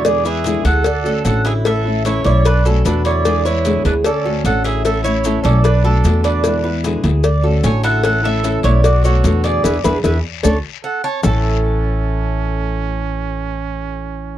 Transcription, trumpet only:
\new Staff \with { instrumentName = "Trumpet" } { \time 4/4 \key a \major \tempo 4 = 150 gis'8 gis'4 a'4. a'8 gis'8 | a'4 e'8 e'8 d'8 cis'8 d'8 e'8 | gis'8 e'4 d'8 cis'4 a'8 gis'8 | a'8 e'4 cis'8 d'8 d'4 d'8~ |
d'8 r2 r8 cis''8 a'8 | a'8 a'4 e'8 fis'8 fis'4 gis'8~ | gis'8 r2 r8 a'8 cis''8 | cis'1~ |
cis'1 | }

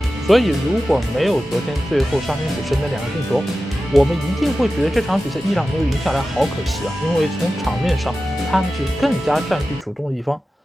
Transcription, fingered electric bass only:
\new Staff \with { instrumentName = "Fingered electric bass" } { \clef bass \time 4/4 \key a \mixolydian \tempo 4 = 122 d,2 a,,4. a,,8 | e,,8 e,,4 g,,4 g,4 b,,8 | d,2 a,,4. a,,8 | e,,8 e,,4 g,,4 g,4 b,,8 |
d,2 a,,4. a,,8 | }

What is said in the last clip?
所以，如果没有昨天最后伤停补时那两个进球，我们一定会觉得这场比赛伊朗没有赢下来，好可惜啊！因为从场面上他们是更加占据主动的一方，